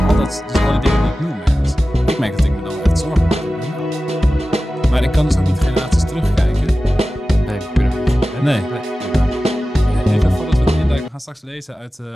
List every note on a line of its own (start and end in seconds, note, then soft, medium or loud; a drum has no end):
0.00 0.17 F#1 medium
0.00 0.10 D#4 medium
0.00 1.43 G#4 medium
0.00 1.43 D#5 medium
0.00 1.43 F#5 medium
0.00 1.43 B5 loud
0.09 0.25 F#3 soft
0.09 0.22 G#3 medium
0.09 0.24 B3 medium
0.09 0.24 D#4 medium
0.09 0.24 G#4 medium
0.09 kick medium
0.09 closed hi-hat medium
0.55 0.76 G#1 medium
0.55 0.76 F#3 loud
0.55 0.71 G#3 loud
0.55 0.76 B3 loud
0.55 0.77 D#4 loud
0.55 0.71 G#4 loud
0.55 0.77 G#4 loud
0.55 kick loud
0.55 snare medium
0.55 crash medium
0.85 1.07 G#1 loud
0.85 1.06 F#3 loud
0.85 1.01 G#3 medium
0.85 1.06 B3 loud
0.85 1.07 D#4 loud
0.85 1.01 G#4 medium
0.85 1.07 G#4 medium
0.85 kick loud
0.85 snare loud
0.85 crash medium
1.47 1.69 C#2 medium
1.47 6.34 D#3 medium
1.47 6.34 F#4 medium
1.47 6.34 B4 medium
1.47 6.34 E5 medium
1.47 kick loud
1.47 closed hi-hat medium
1.63 snare soft
1.78 kick medium
1.78 closed hi-hat medium
1.94 2.04 B1 medium
1.94 snare soft
2.08 snare medium
2.08 closed hi-hat medium
2.25 muted fingered electric bass stroke soft
2.38 2.51 C#2 medium
2.38 kick loud
2.38 closed hi-hat medium
2.70 closed hi-hat medium
2.86 2.96 E2 medium
2.86 kick medium
3.00 closed hi-hat medium
3.16 3.27 E2 medium
3.16 kick medium
3.16 closed hi-hat soft
3.31 snare loud
3.31 closed hi-hat medium
3.62 snare soft
3.62 closed hi-hat medium
3.92 closed hi-hat medium
4.08 snare soft
4.08 closed hi-hat medium
4.22 4.35 C#2 medium
4.22 kick medium
4.22 closed hi-hat medium
4.38 snare soft
4.53 snare medium
4.53 closed hi-hat medium
4.83 5.06 B1 medium
4.83 kick medium
4.83 closed hi-hat medium
5.14 muted fingered electric bass stroke soft
5.14 kick medium
5.14 closed hi-hat medium
5.31 5.53 F#2 medium
5.31 kick medium
5.46 closed hi-hat medium
5.61 kick medium
5.61 snare soft
5.76 muted fingered electric bass stroke soft
5.76 snare loud
5.76 closed hi-hat medium
5.92 6.03 E2 medium
5.92 kick loud
6.07 closed hi-hat medium
6.22 6.33 G1 medium
6.22 snare soft
6.37 6.60 G#1 medium
6.37 11.08 B3 medium
6.37 11.08 F#4 medium
6.37 11.08 G#4 medium
6.37 11.08 D#5 medium
6.37 kick loud
6.37 closed hi-hat medium
6.54 snare soft
6.54 closed hi-hat soft
6.69 kick medium
6.69 closed hi-hat medium
6.84 6.95 F#1 medium
6.84 snare soft
6.99 snare loud
6.99 closed hi-hat medium
7.15 muted fingered electric bass stroke soft
7.29 7.42 G#1 medium
7.29 kick loud
7.29 closed hi-hat medium
7.61 closed hi-hat medium
7.76 7.87 B1 medium
7.76 kick medium
7.91 closed hi-hat medium
8.07 8.18 B1 medium
8.07 kick medium
8.07 snare soft
8.22 snare loud
8.22 closed hi-hat medium
8.53 snare soft
8.53 closed hi-hat medium
8.83 closed hi-hat medium
9.00 snare soft
9.00 closed hi-hat soft
9.14 9.26 G#1 loud
9.14 kick medium
9.14 closed hi-hat medium
9.31 snare soft
9.45 snare medium
9.45 closed hi-hat medium
9.75 9.98 G#1 medium
9.75 kick medium
9.75 closed hi-hat loud
10.06 10.18 G#2 loud
10.06 closed hi-hat medium
10.22 10.32 F#2 medium
10.22 kick medium
10.37 closed hi-hat medium
10.52 10.63 B1 medium
10.52 kick medium
10.66 10.79 D#2 medium
10.66 snare loud
10.66 closed hi-hat medium
10.83 10.94 C#2 medium
10.97 closed hi-hat medium